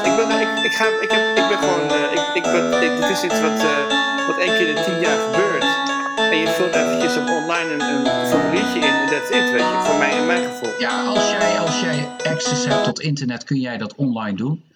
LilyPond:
\new Staff \with { instrumentName = "Harpsichord" } { \time 4/4 \key a \major \tempo 4 = 76 << { \tuplet 3/2 { r4 a''8 } r4 fis''8 r8 \tuplet 3/2 { r4 gis''8 } | \tuplet 3/2 { r4 a''8 } r2. | \key e \major \tuplet 3/2 { r4 gis''8 } r4 \tuplet 3/2 { r4 a''8 } r4 | \tuplet 3/2 { r4 b''8 } r2. | } \\ { \tuplet 3/2 { <cis e''>8 <a a'>8 r8 a'8 <a a''>8 <cis' e'>8 d8 <d' b'>8 <d' fis''>8 <e, e''>8 <b d''>8 d'8 } | \tuplet 3/2 { <a, e''>8 <a cis''>8 cis'8 cis''8 <a a''>8 <e e'>8 <a e''>8 <e cis''>8 <cis' a''>8 cis''8 <a a''>8 <e e'>8 } | \tuplet 3/2 { <e, e''>8 <b b'>8 r8 b'8 <b gis''>8 <b, e'>8 <fis, dis''>8 <b b'>8 dis'8 b'8 <b a''>8 <fis dis'>8 } | \tuplet 3/2 { <gis, e''>8 <b b'>8 r8 b'8 <b b''>8 <gis e'>8 <gis, e''>8 <b b'>8 b''8 b'8 <b b''>8 <gis e'>8 } | } >> }